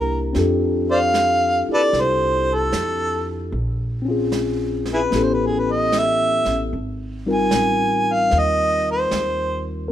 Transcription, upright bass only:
0.00 0.31 C2 medium
0.36 1.65 F2 medium
1.69 muted upright bass stroke soft
1.93 2.69 C2 medium
2.74 3.50 F2 medium
3.52 5.08 A#1 medium
5.12 6.42 A1 medium
6.46 6.70 A1 medium
6.73 7.48 G#1 medium
7.52 8.27 A1 medium
8.32 9.08 D#2 medium
9.12 9.88 D#2 medium

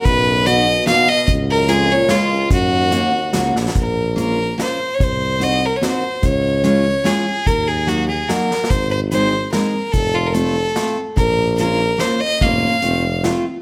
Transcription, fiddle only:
0.05 0.48 B4 loud
0.46 0.86 D#5 loud
0.87 1.10 F5 loud
1.09 1.28 D#5 loud
1.50 1.71 A#4 loud
1.69 1.93 G#4 loud
1.92 2.13 C#5 medium
2.11 2.52 F4 medium
2.53 3.53 F#4 medium
3.79 4.16 A#4 medium
4.19 4.57 A#4 medium
4.62 4.96 C5 medium
4.95 5.05 C#5 medium
5.04 5.45 C5 medium
5.43 5.67 D#5 medium
5.66 5.78 A#4 medium
5.76 5.86 C#5 medium
5.84 6.27 C5 medium
6.25 6.64 C#5 medium
6.65 7.08 C#5 medium
7.06 7.48 G#4 medium
7.47 7.69 A#4 medium
7.68 7.90 G#4 medium
7.88 8.08 F#4 medium
8.08 8.30 G#4 medium
8.29 8.71 A#4 medium
8.70 8.90 C5 medium
8.91 9.00 C5 medium
9.11 9.50 C5 medium
9.52 9.94 A#4 medium
9.92 10.16 A4 medium
10.15 10.28 F4 medium
10.27 10.35 A#4 medium
10.34 10.98 A4 medium
11.16 11.55 A#4 medium
11.59 12.01 A#4 loud
12.00 12.22 C5 medium
12.20 12.44 D#5 loud
12.43 13.25 F5 medium

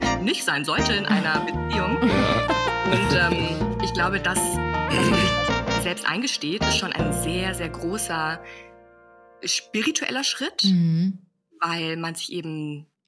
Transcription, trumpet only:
1.56 2.13 A#4 loud
2.12 2.48 D5 loud
2.49 2.69 C5 loud
2.67 3.23 A#4 loud
4.56 4.90 A#4 loud
4.88 4.95 D5 medium
4.94 5.11 C5 loud
5.12 5.46 D5 loud
5.50 5.58 A#4 loud
5.69 5.78 A#4 loud
6.62 6.71 A#4 loud

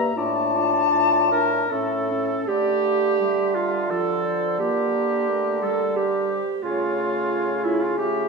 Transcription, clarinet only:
0.00 0.15 G4 medium
0.15 0.53 F4 medium
0.54 1.31 F4 medium
1.32 1.72 A#4 medium
1.70 2.49 A4 medium
2.47 3.57 G4 medium
3.55 3.90 F4 medium
3.90 4.59 A4 medium
4.59 5.60 G4 medium
5.62 5.97 A4 medium
5.96 6.64 G4 medium
6.63 7.66 F4 medium
7.64 7.84 E4 medium
7.82 7.99 F4 medium
7.98 8.29 G4 medium

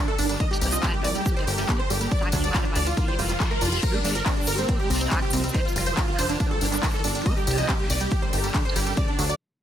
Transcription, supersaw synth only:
0.08 0.17 A4 medium
0.19 0.28 D4 medium
0.29 0.39 D4 medium
0.40 0.49 D#5 loud
0.51 0.60 G4 medium
0.62 0.71 G4 medium
0.72 0.81 D#5 medium
0.83 0.92 G4 medium
0.94 1.03 G4 medium
1.04 1.14 D5 loud
1.15 1.24 G4 medium
1.26 1.35 G4 medium
1.37 1.46 C5 medium
1.47 1.56 G4 medium
1.58 1.67 G4 medium
1.69 1.78 G4 medium
1.79 1.89 C5 medium
1.90 1.99 G4 medium
2.01 2.10 G4 medium
2.12 2.21 D5 loud
2.22 2.31 D4 medium
2.33 2.42 D4 medium
2.44 2.53 D5 medium
2.55 2.64 D4 medium
2.65 2.74 D4 medium
2.76 2.85 D5 loud
2.87 2.96 F4 medium
2.97 3.06 F4 medium
3.08 3.17 C5 medium
3.19 3.28 F4 medium
3.29 3.39 F4 medium
3.40 3.49 F4 medium
3.51 3.60 A#4 medium
3.62 3.71 F4 medium
3.72 3.81 F4 medium
3.83 3.92 A#4 loud
3.94 4.03 D4 medium
4.05 4.14 D4 medium
4.15 4.24 A#4 loud
4.26 4.35 D4 medium
4.37 4.46 D4 medium
4.47 4.56 A#4 medium
4.58 4.67 C4 medium
4.69 4.78 C4 medium
4.80 4.89 G4 medium
4.90 4.99 C4 medium
5.01 5.10 C4 medium
5.12 5.21 C4 medium
5.22 5.31 G4 medium
5.33 5.42 C4 medium
5.44 5.53 C4 medium
5.54 5.64 C5 loud
5.65 5.74 F4 medium
5.76 5.85 F4 medium
5.87 5.96 C5 medium
5.97 6.06 F4 medium
6.08 6.17 F4 medium
6.19 6.28 C5 loud
6.29 6.39 D4 medium
6.40 6.49 D4 medium
6.51 6.60 A4 medium
6.62 6.71 D4 medium
6.72 6.81 D4 medium
6.83 6.92 D4 medium
6.94 7.03 A4 loud
7.05 7.14 D4 medium
7.15 7.24 D4 medium
7.26 7.35 D#5 loud
7.37 7.46 G4 medium
7.47 7.56 G4 medium
7.58 7.67 D#5 loud
7.69 7.78 G4 medium
7.79 7.89 G4 medium
7.90 7.99 D5 loud
8.01 8.10 G4 medium
8.12 8.21 G4 medium
8.22 8.31 C5 medium
8.33 8.42 G4 medium
8.44 8.53 G4 medium
8.54 8.64 G4 medium
8.65 8.74 C5 medium
8.76 8.85 G4 medium
8.87 8.96 G4 medium
8.97 9.06 D5 loud
9.08 9.17 D4 medium
9.19 9.28 D4 medium
9.30 9.37 D5 medium

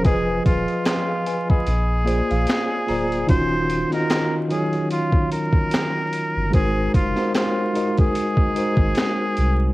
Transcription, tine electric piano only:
0.03 0.48 F3 loud
0.03 0.49 F4 medium
0.03 0.45 G#4 medium
0.03 0.46 B4 medium
0.03 0.46 D#5 loud
1.08 1.26 G#4 medium
1.08 1.25 F5 medium
1.27 1.49 B4 medium
1.27 1.49 G#5 medium
1.50 1.88 D#5 medium
1.50 1.88 B5 medium
2.05 2.67 A#3 medium
2.05 2.68 F4 medium
2.05 2.68 G#4 medium
2.05 2.69 C5 medium
2.05 2.69 D5 medium
2.31 2.47 F5 medium
2.48 2.86 G#5 medium
2.87 3.19 A#3 medium
2.87 3.19 F4 medium
2.87 3.20 G#4 medium
2.87 3.20 C5 medium
2.87 3.20 D5 medium
2.87 3.26 A#5 medium
3.27 3.72 D#3 medium
3.27 3.74 C#4 loud
3.27 3.73 D#4 medium
3.27 3.73 F4 medium
3.27 3.74 F#4 medium
3.91 4.35 D#3 medium
3.91 4.36 D#4 medium
3.91 4.36 F4 medium
3.91 4.36 F#4 medium
3.91 4.37 D#5 medium
4.48 5.67 D#3 medium
4.48 5.69 F#3 medium
4.48 5.68 D#4 medium
4.48 5.68 F4 medium
4.48 5.69 C#5 medium
6.50 6.96 G#3 medium
6.50 6.97 D#4 medium
6.50 6.97 F#4 medium
6.50 6.98 A#4 medium
6.50 6.98 C5 medium
7.16 7.60 G#3 medium
7.16 7.60 D#4 medium
7.16 7.61 F#4 medium
7.16 7.61 A#4 medium
7.16 7.62 C5 medium
7.73 8.35 G#3 medium
7.73 8.36 D#4 medium
7.73 8.36 F#4 medium
7.73 8.37 A#4 medium
7.73 8.37 D#5 medium
8.55 9.44 G#3 medium
8.55 9.45 D#4 medium
8.55 9.45 F#4 medium
8.55 9.46 A#4 medium
8.55 9.46 C5 medium

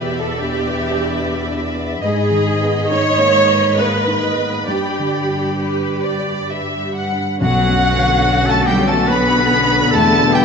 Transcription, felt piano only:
0.00 1.99 E2 soft
0.00 0.27 B2 soft
0.11 0.54 B3 soft
0.38 0.82 D4 soft
0.65 1.09 B4 soft
0.91 1.35 D4 soft
1.19 1.63 B4 soft
1.47 1.91 D4 soft
1.75 2.02 B3 soft
2.03 4.64 G#2 medium
2.31 2.79 D#3 soft
2.61 3.08 B3 soft
2.91 3.37 D#4 soft
3.19 3.65 A#3 soft
3.49 3.95 B4 soft
3.78 4.25 A#3 medium
4.07 4.56 D#4 soft
4.37 4.68 B3 soft
4.68 7.37 G2 soft
4.99 5.47 D3 soft
5.29 5.77 D4 soft
5.59 6.08 G4 soft
5.90 6.39 B4 soft
6.20 6.69 D5 soft
6.52 7.00 B4 soft
6.82 7.30 G4 soft
7.12 7.41 D4 soft
7.41 9.89 B1 medium
7.70 8.15 F#2 soft
7.98 8.43 D3 soft
8.27 8.71 F#4 soft
8.55 8.81 C#5 soft
8.82 9.08 C#5 medium
9.10 9.54 C#5 medium
9.37 9.82 F#4 soft
9.65 9.93 D4 soft
9.93 10.44 E2 medium
10.21 10.44 B2 soft

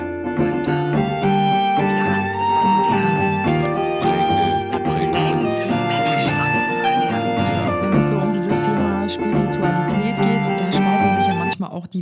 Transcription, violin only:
0.95 1.25 F5 loud
1.23 1.80 G5 loud
1.79 2.34 A5 loud
2.35 2.93 A#5 loud
2.92 3.49 A5 loud
3.48 3.64 F5 loud
3.63 3.78 D5 medium
3.76 4.05 D#5 medium
4.04 4.87 G5 loud
5.43 5.69 D#5 medium
5.71 6.29 F5 loud
6.28 6.85 A5 loud
6.84 7.11 G5 loud
7.12 7.70 F5 loud
7.68 8.23 D5 medium
9.92 10.71 F5 loud
10.76 11.33 G5 loud
11.32 11.53 A5 loud

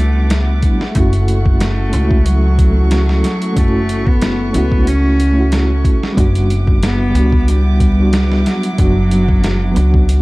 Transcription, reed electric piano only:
0.00 0.61 G3 medium
0.00 0.62 B3 medium
0.00 0.63 D4 medium
0.00 0.97 F#4 loud
0.61 0.91 G3 medium
0.61 0.92 B3 medium
0.61 0.92 D4 medium
0.65 0.93 E4 medium
0.91 1.88 A3 loud
0.91 1.89 C#4 medium
0.97 1.90 E4 medium
0.97 1.92 F#4 loud
1.89 2.70 A3 medium
1.89 2.71 C#4 medium
1.95 2.73 E4 medium
1.95 2.74 F#4 loud
2.72 3.51 A3 medium
2.72 3.52 C#4 medium
2.78 3.53 E4 medium
2.78 3.55 F#4 medium
3.52 4.49 A3 medium
3.52 4.50 C#4 medium
3.57 4.51 E4 medium
3.57 4.52 F#4 loud
4.50 5.31 A3 medium
4.50 5.32 C#4 medium
4.55 5.33 E4 medium
4.55 5.35 F#4 loud
5.32 6.11 A3 medium
5.32 6.13 C#4 medium
5.38 6.14 E4 medium
5.38 6.15 F#4 medium
6.12 7.09 G3 loud
6.12 7.10 B3 medium
6.18 7.12 D4 medium
6.18 7.13 F#4 loud
7.10 7.91 G3 loud
7.10 7.92 B3 medium
7.16 7.94 D4 medium
7.16 7.95 F#4 loud
7.93 8.72 G3 medium
7.93 8.73 B3 medium
7.99 8.75 D4 medium
7.99 8.76 F#4 medium
8.73 9.70 F#3 loud
8.73 9.71 B3 medium
8.78 9.72 D4 medium
8.78 9.74 F#4 loud
9.71 10.21 F#3 loud
9.71 10.21 B3 medium
9.77 10.21 D4 medium
9.77 10.21 F#4 loud

